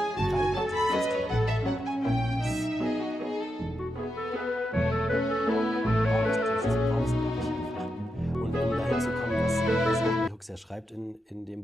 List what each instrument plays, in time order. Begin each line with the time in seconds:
Already playing: cello section G#4, violin section G#5
0.17 double bass section F#1, cello section F#4, violin section A5
0.36 violin section G#5
0.54 viola section F#3 C#4, violin section F#4 C#5 A5, cello section A4
0.73 violin section B5
0.91 viola section F#3 C#4, violin section F#4 C#5 D#5, cello section B4
1.11 violin section C#5
1.28 double bass section A1, cello section A4, violin section F#5
1.48 violin section E5
1.67 viola section F#3 C#4, cello section C#4, violin section F#4 C#5 F#5
1.86 violin section G#5
2.05 double bass section A#1, viola section A#3 C#4, violin section E4 E5 G5
2.44 double bass section B1, cello section D#4, violin section E5
2.81 viola section F#3 B3, violin section G#4 D#5
3.03 violin section F#4
3.21 viola section F#3 B3, violin section G#4
3.41 violin section A4
3.60 double bass section E1, cello section E2
3.79 clarinet F#4
3.98 violin section B3 E5, viola section B3 G#4, clarinet G#4
4.17 clarinet A4
4.35 viola section B3 G#4, clarinet B4, violin section E5
4.73 double bass section E1, cello section E2, violin section A3, clarinet C#5
4.92 clarinet A4
5.09 viola section A3 A4, violin section C#4 E5, clarinet B4
5.30 clarinet A4
5.49 viola section A3 A4, violin section B3 E5, clarinet E4
5.87 double bass section A1, cello section A2, violin section A3, clarinet A4
6.05 clarinet C#5
6.25 viola section C#4 A4, clarinet B4, violin section E5
6.43 clarinet A4
6.62 double bass section A#1, cello section A#2, violin section C#4 E5, viola section C#4 F#4, clarinet G#4
7.00 double bass section B1, cello section B2, violin section D#4, clarinet F#4
7.39 cello section D#2, viola section B3 F#4, violin section D#5
7.58 cello section E2
7.77 cello section F#2, viola section B3 F#4, violin section D#5
7.97 cello section G#2
8.15 double bass section E1, cello section E2
8.34 clarinet F#4
8.53 viola section B3 G#4, violin section C#4 E5, clarinet G#4
8.71 clarinet A4
8.84 clarinet C#5
8.90 viola section B3 G#4, violin section B3 E5, clarinet B4
9.28 double bass section E1, cello section E2, violin section E4, clarinet C#5
9.66 viola section A3 A4, clarinet B4, violin section E5
9.86 clarinet A4
10.04 viola section A3 A4, clarinet E4, violin section E5